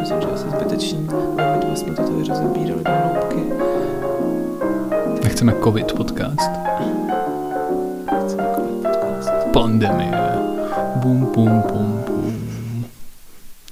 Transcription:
0.00 0.49 C5 medium
0.00 0.11 F5 loud
0.10 0.52 G4 medium
0.10 0.52 G#4 medium
0.10 0.51 D#5 medium
0.22 0.60 C2 medium
0.22 0.60 C3 medium
0.53 1.07 G4 medium
0.53 1.07 G#4 medium
0.53 1.07 D#5 medium
0.65 0.96 F3 soft
0.65 0.96 G3 soft
0.65 0.97 G#3 soft
0.65 0.96 D#4 medium
1.08 1.47 D#2 medium
1.08 1.18 C#5 medium
1.13 1.52 F4 medium
1.13 1.95 F#4 medium
1.39 1.94 G#4 medium
1.39 1.95 C#5 medium
1.39 1.93 F5 loud
1.53 1.84 F#3 medium
1.53 1.85 G#3 soft
1.53 1.85 C#4 soft
1.53 1.85 D#4 soft
1.53 1.85 F4 soft
1.98 2.36 G#2 medium
1.98 2.36 C4 medium
1.98 2.82 F#4 soft
1.98 2.29 C5 medium
1.98 2.04 D#5 medium
2.29 2.83 A#4 soft
2.29 2.83 C5 medium
2.29 2.69 F#5 medium
2.43 2.73 F#3 medium
2.43 2.73 G#3 soft
2.43 2.73 A#3 soft
2.43 2.73 C4 soft
2.43 2.73 F4 medium
2.86 3.25 C#2 medium
2.86 3.24 F3 medium
2.86 3.15 G#4 medium
2.86 3.15 C5 medium
2.86 3.13 F5 loud
3.15 3.59 G#4 medium
3.15 3.49 C5 medium
3.15 3.51 D#5 medium
3.30 3.61 F3 soft
3.30 3.60 A#3 soft
3.30 3.61 C4 soft
3.30 3.61 C#4 soft
3.30 3.61 D#4 soft
3.51 3.59 C5 medium
3.59 4.03 F4 medium
3.59 4.02 G#4 medium
3.59 4.01 C#5 loud
3.75 4.12 G#1 medium
3.75 4.12 C3 medium
4.02 4.58 F4 medium
4.02 4.58 G#4 medium
4.02 4.63 C#5 medium
4.19 4.49 F3 soft
4.19 4.49 A#3 soft
4.19 4.49 C4 soft
4.19 4.49 C#4 soft
4.19 4.50 D#4 medium
4.61 5.00 C2 medium
4.61 5.46 D#4 medium
4.61 5.46 E4 medium
4.61 4.88 C5 medium
4.92 5.76 G#4 medium
4.92 5.75 A#4 medium
4.92 5.51 D#5 loud
5.05 5.36 E3 soft
5.05 5.36 G#3 soft
5.05 5.36 A#3 soft
5.05 5.36 C4 medium
5.49 5.87 G#1 medium
5.49 6.34 D#4 medium
5.49 6.34 E4 soft
5.49 5.77 C5 medium
5.80 6.34 G#4 soft
5.80 6.34 A#4 soft
5.80 6.20 D#5 medium
5.93 6.24 E3 soft
5.93 6.24 G#3 soft
5.93 6.24 A#3 soft
5.93 6.24 C4 soft
6.37 6.75 F2 medium
6.37 6.66 D#5 medium
6.37 7.22 G5 medium
6.37 6.44 A#5 medium
6.65 7.10 C5 medium
6.65 7.21 D#5 medium
6.65 7.11 G#5 medium
6.79 7.10 F3 soft
6.79 7.11 G3 soft
6.79 7.11 G#3 soft
6.79 7.11 A#3 soft
6.79 7.11 D#4 medium
7.09 7.54 A4 medium
7.09 7.54 C5 medium
7.09 7.50 F#5 medium
7.26 7.63 D2 medium
7.51 8.09 C5 medium
7.51 8.13 F#5 medium
7.56 8.09 A4 medium
7.68 7.99 F#3 medium
7.68 8.00 C4 soft
7.68 8.00 D4 medium
8.08 8.50 G2 medium
8.08 8.50 G3 medium
8.08 8.15 G5 medium
8.12 8.42 A#4 medium
8.12 8.41 C#5 medium
8.39 8.96 C#5 medium
8.39 8.81 F5 medium
8.43 8.88 A#4 medium
8.57 8.87 G3 soft
8.57 8.88 A#3 soft
8.57 8.88 F4 soft
8.85 9.31 G4 medium
8.85 9.26 E5 loud
8.90 9.31 A#4 medium
9.02 9.39 C2 medium
9.27 9.83 E5 medium
9.32 9.85 G4 medium
9.32 9.85 A#4 medium
9.45 9.75 A#3 soft
9.45 9.75 C4 soft
9.45 9.75 E4 medium
9.84 10.16 G5 medium
9.89 10.27 F2 medium
9.89 10.27 F3 medium
9.89 10.17 C5 medium
9.89 10.57 D#5 medium
10.13 10.56 F5 medium
10.18 11.01 G#4 medium
10.18 10.75 C5 medium
10.34 10.63 G#3 medium
10.34 10.63 D#4 soft
10.34 10.64 F4 soft
10.34 10.64 G4 medium
10.58 10.75 D#5 medium
10.72 11.43 G5 medium
10.76 11.14 C2 medium
10.76 11.49 C5 medium
10.76 11.60 D#5 medium
11.20 11.51 G#3 soft
11.20 11.51 D#4 soft
11.20 11.51 F4 soft
11.20 11.51 G4 medium
11.46 12.30 G#4 medium
11.46 12.30 C5 soft
11.46 12.30 F5 medium
11.64 12.02 C2 medium
11.64 12.02 C3 medium
12.07 12.30 G#3 soft
12.07 12.30 D#4 soft
12.07 12.30 F4 soft
12.07 12.30 G4 soft

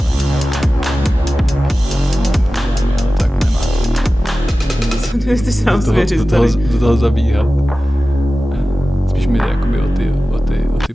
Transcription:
0.00 1.68 C#2 medium
0.20 closed hi-hat medium
0.41 closed hi-hat medium
0.53 clap soft
0.53 closed hi-hat medium
0.63 kick loud
0.63 closed hi-hat medium
0.84 clap loud
0.84 closed hi-hat medium
1.06 kick loud
1.06 closed hi-hat medium
1.27 closed hi-hat medium
1.39 kick medium
1.48 closed hi-hat medium
1.70 3.39 F#1 medium
1.70 kick loud
1.70 closed hi-hat medium
1.70 crash soft
1.91 closed hi-hat medium
2.13 closed hi-hat medium
2.25 closed hi-hat medium
2.34 kick loud
2.34 closed hi-hat medium
2.56 clap loud
2.56 closed hi-hat medium
2.77 closed hi-hat medium
2.98 closed hi-hat medium
3.20 kick medium
3.20 closed hi-hat medium
3.41 5.11 D#1 medium
3.41 kick loud
3.41 closed hi-hat medium
3.41 crash medium
3.63 closed hi-hat medium
3.84 closed hi-hat medium
3.96 clap soft
3.96 closed hi-hat medium
4.06 kick loud
4.06 closed hi-hat medium
4.27 clap loud
4.27 closed hi-hat medium
4.48 kick loud
4.48 snare medium
4.48 closed hi-hat medium
4.60 snare medium
4.70 snare medium
4.70 closed hi-hat medium
4.82 snare medium
4.91 snare loud
4.91 closed hi-hat medium
5.03 snare medium
5.13 6.82 G#1 medium
5.13 crash medium
5.99 clap loud
6.84 8.54 C#2 medium
7.39 clap soft
7.70 clap loud
8.56 10.25 F#1 medium
9.41 clap loud
10.27 10.86 D#1 medium
10.82 clap soft

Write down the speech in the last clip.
tam samozřejmě, jako každý máme nějaký zásadnější problémy, ale to jako nemá cenu, cenu Co se nám do, toho, do, toho, do toho zabíhat. Uh, spíš mi jde jakoby o ty, o ty, o ty